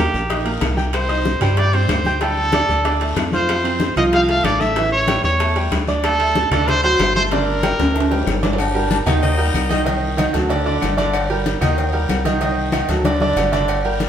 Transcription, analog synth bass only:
0.14 0.59 A#1 loud
0.62 1.36 C2 medium
1.42 1.86 G2 loud
1.89 2.64 D2 medium
2.69 3.14 D2 medium
3.16 3.91 F2 medium
3.97 4.41 C2 loud
4.44 5.19 A1 medium
5.24 5.69 E2 loud
5.72 6.46 D2 medium
6.51 6.96 D2 loud
6.99 7.74 G1 loud
7.79 8.24 D2 loud
8.27 9.01 G1 medium
9.06 9.51 D#2 loud
9.54 10.28 C2 medium
10.35 10.79 D2 loud
10.83 11.56 G1 medium
11.62 12.06 D#2 loud
12.10 12.84 C2 medium
12.89 13.34 D2 loud
13.36 14.08 G1 medium

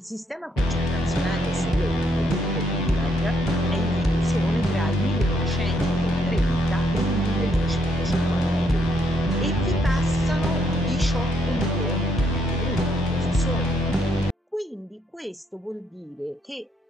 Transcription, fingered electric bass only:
0.58 1.11 E1 loud
1.13 1.68 F1 medium
1.73 2.27 E1 loud
2.29 2.84 G1 loud
2.89 3.43 E1 medium
3.45 4.00 F1 medium
4.05 4.59 E1 loud
4.62 5.16 G1 loud
5.21 5.75 E1 medium
5.78 6.32 F1 medium
6.38 6.91 E1 medium
6.94 7.48 G1 medium
7.53 8.07 E1 medium
8.09 8.64 F1 medium
8.70 9.23 E1 loud
9.26 9.80 G1 loud
9.86 10.39 E1 medium
10.41 10.96 F1 medium
11.02 11.56 E1 medium
11.58 12.13 G1 loud
12.18 12.72 E1 medium
12.75 13.30 F1 medium
13.35 13.89 E1 medium
13.92 14.30 G1 loud

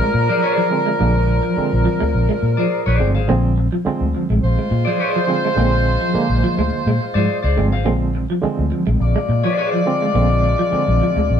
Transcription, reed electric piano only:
0.71 0.91 D3 medium
0.71 0.91 F3 medium
0.71 0.91 G#3 medium
0.71 0.91 C4 medium
0.99 1.38 D3 medium
0.99 1.38 F3 medium
0.99 1.38 G#3 medium
0.99 1.38 D4 medium
1.57 2.33 D3 medium
1.57 2.33 F3 medium
1.57 2.33 G#3 medium
1.57 2.33 C4 medium
2.99 3.19 D3 medium
2.99 3.19 F3 medium
2.99 3.19 G#3 medium
2.99 3.20 C4 medium
3.28 3.66 D3 medium
3.28 3.67 F3 medium
3.28 3.67 G#3 medium
3.28 3.67 C4 loud
3.85 4.61 D3 medium
3.85 4.62 F3 medium
3.85 4.62 G#3 medium
3.85 4.62 C4 medium
5.27 5.47 D3 medium
5.27 5.48 F3 medium
5.27 5.48 G#3 medium
5.27 5.48 C4 medium
5.56 5.95 D3 medium
5.56 5.95 F3 medium
5.56 5.95 G#3 medium
5.56 5.96 C4 medium
6.13 6.90 D3 medium
6.13 6.90 F3 medium
6.13 6.90 G#3 medium
6.13 6.90 A#3 loud
7.56 7.76 D3 medium
7.56 7.77 F3 medium
7.56 7.77 G#3 medium
7.56 7.77 C4 medium
7.85 8.23 D3 medium
7.85 8.24 F3 medium
7.85 8.24 G#3 medium
7.85 8.24 C4 medium
8.42 9.18 D3 medium
8.42 9.19 F3 medium
8.42 9.19 G#3 medium
8.42 9.19 C4 medium
9.85 10.05 D3 medium
9.85 10.05 F3 medium
9.85 10.06 G#3 medium
9.85 10.06 C4 medium
10.14 10.53 D3 medium
10.14 10.53 F3 medium
10.14 10.53 G#3 medium
10.14 10.53 C4 medium
10.71 11.39 D3 medium
10.71 11.39 F3 medium
10.71 11.39 G#3 medium
10.71 11.39 C4 medium

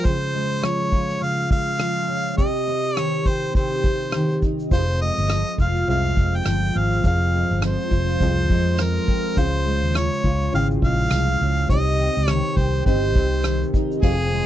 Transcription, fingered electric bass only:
4.71 5.10 F1 medium
5.18 5.42 G1 medium
5.58 5.82 F1 medium
5.88 6.12 C2 medium
6.17 6.41 F1 medium
6.46 6.70 G1 medium
6.76 6.99 G#1 medium
7.04 7.42 F1 medium
7.51 7.75 G1 medium
7.91 8.15 F1 medium
8.20 8.50 C2 medium
8.50 8.97 F2 medium
9.37 9.83 C#2 medium
9.83 10.07 D#2 medium
10.24 10.48 C#2 medium
10.54 10.77 G#1 medium
10.82 11.06 A#1 medium
11.11 11.35 C2 medium
11.41 11.65 C#2 medium
11.69 12.08 C2 loud
12.17 12.41 C#2 medium
12.57 12.81 C2 medium
12.86 13.15 G1 medium
13.15 13.63 C2 medium
14.03 14.41 F1 medium

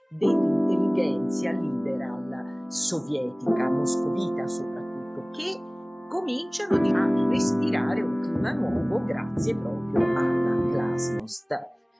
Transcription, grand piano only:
0.23 3.44 G3 medium
0.23 3.45 B3 medium
0.23 3.46 D4 medium
0.27 3.46 E4 medium
3.46 6.68 F3 medium
3.46 6.69 A3 medium
3.46 6.70 C4 medium
3.51 6.70 F4 medium
6.71 9.92 G3 medium
6.71 9.93 B3 medium
6.71 9.94 D4 medium
6.75 9.95 E4 medium
9.96 11.20 F3 medium
9.96 11.20 A3 medium
9.96 11.20 C4 medium
10.00 11.20 F4 medium

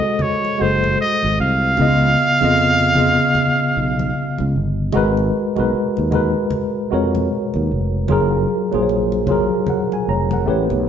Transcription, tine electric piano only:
0.00 0.58 G#3 loud
0.00 0.60 F#4 medium
0.00 0.61 A4 medium
0.00 0.62 C5 loud
0.00 1.79 D#5 medium
0.58 1.71 G#3 medium
0.58 1.72 F#4 medium
0.58 1.73 A4 medium
0.62 1.74 C5 medium
1.77 2.37 C#3 medium
1.77 2.37 B3 medium
1.77 1.87 E4 medium
1.77 2.39 D#5 loud
1.87 2.41 F4 medium
2.40 2.93 C#3 medium
2.40 2.94 B3 medium
2.40 2.94 F4 medium
2.45 2.95 D#5 medium
2.96 4.47 C#3 medium
2.96 4.47 B3 medium
2.96 4.48 F4 medium
2.96 4.48 D#5 medium
4.93 5.52 G#3 loud
4.93 5.53 F#4 medium
4.93 5.54 A#4 medium
4.97 5.54 B4 loud
5.56 6.08 G#3 medium
5.56 6.09 F#4 medium
5.56 6.10 A#4 medium
5.60 6.10 B4 medium
6.11 6.87 G#3 medium
6.11 6.87 F#4 medium
6.11 6.88 A#4 medium
6.15 6.89 B4 medium
6.90 8.03 G#3 medium
6.90 8.04 F#4 medium
6.90 8.05 A#4 medium
6.94 8.05 C#5 medium
8.08 8.68 F#3 medium
8.08 8.68 F4 medium
8.08 8.69 G#4 medium
8.12 8.70 A#4 loud
8.72 9.25 F#3 medium
8.72 9.25 F4 medium
8.72 9.26 G#4 medium
8.76 8.79 C5 medium
8.83 9.30 C#5 medium
9.27 10.46 F#3 medium
9.27 10.46 F4 medium
9.27 10.47 G#4 medium
9.31 9.69 A#4 medium
9.69 9.91 A#4 soft
9.69 9.91 F#5 medium
9.93 10.07 G#5 medium
10.09 10.31 C#5 medium
10.09 10.30 A#5 medium
10.33 10.69 A#4 soft
10.33 10.69 F#5 medium
10.46 10.89 A3 medium
10.46 10.89 G4 medium
10.46 10.89 B4 medium
10.46 10.89 C#5 medium

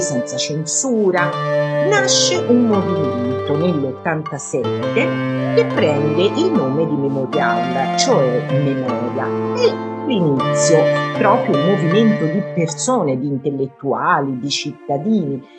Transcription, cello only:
1.19 1.32 D3 medium
1.34 1.98 D3 medium
1.96 2.36 C3 medium
2.34 2.73 A2 medium
2.72 3.87 G2 medium
4.62 4.83 A2 medium
4.81 5.79 C3 medium
5.77 6.94 A2 medium
7.34 8.12 F3 medium
8.11 8.51 D3 medium
8.49 8.89 C3 medium
8.88 10.02 A2 medium
10.40 11.17 D3 medium
11.15 11.55 C3 medium
11.53 12.69 D3 medium

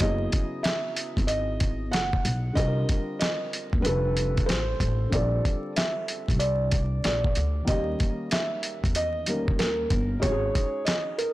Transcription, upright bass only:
0.01 0.26 F#1 loud
1.17 1.93 G#1 medium
1.93 2.18 F#1 medium
2.25 2.50 B1 medium
2.57 2.82 C2 medium
3.73 3.82 D#2 medium
3.84 4.34 F1 medium
4.48 4.73 A1 medium
4.80 5.05 A1 medium
5.13 5.37 A#1 medium
6.29 7.00 C2 medium
7.04 7.29 A#1 medium
7.37 7.61 D2 loud
7.68 7.93 D#2 loud
8.84 9.55 E2 medium
9.60 9.84 D#2 medium
9.91 10.16 G1 medium
10.23 10.48 G#1 loud

